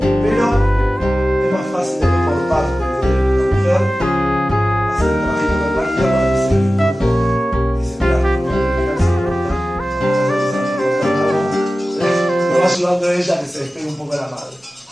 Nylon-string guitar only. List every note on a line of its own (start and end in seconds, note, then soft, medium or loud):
0.01 0.50 G2 medium
0.01 0.51 D3 medium
0.01 0.49 F3 medium
0.01 0.50 C4 medium
0.01 0.50 D4 medium
0.01 0.50 G4 loud
0.50 0.77 F3 medium
0.50 0.77 B3 medium
0.50 0.77 D4 soft
0.50 0.76 G4 medium
0.77 1.01 F3 soft
0.77 1.01 B3 soft
0.77 1.01 D4 soft
0.77 1.00 G4 soft
1.01 1.51 C3 medium
1.01 1.48 G3 medium
1.01 1.50 C4 medium
1.01 1.50 D#4 medium
1.01 1.50 G4 medium
1.49 1.77 G3 soft
1.49 1.78 C4 soft
1.49 1.78 D#4 medium
1.49 1.77 G4 medium
1.78 2.00 C4 soft
1.78 2.02 D#4 soft
1.78 2.02 G4 soft
2.01 2.51 F3 medium
2.01 2.52 C4 medium
2.01 2.52 F4 medium
2.01 2.52 G#4 medium
2.53 2.79 F3 soft
2.53 2.79 C4 medium
2.53 2.79 F4 medium
2.53 2.79 G#4 medium
2.80 3.01 C4 soft
2.80 3.02 F4 soft
2.80 3.02 G#4 soft
3.01 3.51 C3 medium
3.01 3.50 G3 medium
3.01 3.51 C4 medium
3.01 3.51 E4 medium
3.01 3.51 G4 medium
3.52 4.00 G3 medium
3.52 4.00 C4 soft
3.52 4.00 E4 soft
3.52 4.01 G4 medium
4.00 4.49 C#3 medium
4.00 4.49 F3 medium
4.00 4.49 C#4 medium
4.00 4.49 F4 medium
4.00 4.50 G#4 medium
4.50 4.99 F3 medium
4.50 4.99 C#4 medium
4.50 4.99 F4 medium
4.50 4.99 G#4 medium
4.98 5.49 D#3 medium
4.98 5.48 G3 medium
4.98 5.47 A#3 medium
4.98 5.49 D#4 medium
4.98 5.49 G4 medium
5.48 5.76 G3 soft
5.48 5.75 A#3 medium
5.48 5.74 D#4 medium
5.48 5.73 G4 medium
5.75 5.97 A#3 soft
5.75 5.97 D#4 soft
5.75 5.97 G4 soft
5.96 6.50 C3 medium
5.96 6.49 G3 medium
5.96 6.49 C4 medium
5.96 6.49 E4 medium
5.96 6.51 G4 medium
6.50 7.00 G3 medium
6.50 7.00 C4 medium
6.50 7.01 E4 soft
6.50 7.01 G4 medium
7.00 7.51 A#3 medium
7.00 7.51 C#4 medium
7.00 7.52 G4 medium
7.00 7.52 A#4 medium
7.52 8.01 A#3 soft
7.52 8.01 C#4 medium
7.52 8.00 G4 medium
7.52 8.01 A#4 medium
8.01 8.50 C3 medium
8.01 8.50 F3 medium
8.01 8.52 C4 medium
8.01 8.50 F4 medium
8.01 8.50 G4 medium
8.51 8.77 G3 medium
8.51 8.77 C4 medium
8.51 8.77 E4 medium
8.51 8.76 G4 medium
8.77 9.00 C4 soft
8.77 9.00 E4 soft
8.77 9.00 G4 soft
9.00 9.48 F3 medium
9.00 9.49 C4 medium
9.00 9.49 F4 medium
9.00 9.50 G#4 medium
9.49 10.00 F3 medium
9.49 10.00 C4 medium
9.49 10.01 F4 medium
9.49 10.01 G#4 medium
10.00 10.51 C3 medium
10.00 10.51 G3 medium
10.00 10.51 C4 medium
10.00 10.51 D4 medium
10.00 10.53 G4 medium
10.52 10.78 G3 medium
10.52 10.79 C4 medium
10.52 10.78 D4 medium
10.52 10.78 G4 medium
10.79 11.02 C4 soft
10.79 11.01 D4 soft
10.79 11.01 G4 soft
11.01 11.51 G2 medium
11.01 11.52 D3 medium
11.01 11.51 G3 medium
11.01 11.51 A#3 medium
11.01 11.51 D4 medium
11.01 11.53 G4 loud
11.52 12.00 G3 medium
11.52 12.00 A#3 medium
11.52 12.00 D4 medium
11.52 12.01 G4 medium
12.00 12.49 F3 medium
12.00 12.49 C4 medium
12.00 12.50 F4 medium
12.00 12.50 G4 medium
12.50 12.75 F3 medium
12.50 12.75 C4 medium
12.50 12.75 F4 medium
12.50 12.75 G4 medium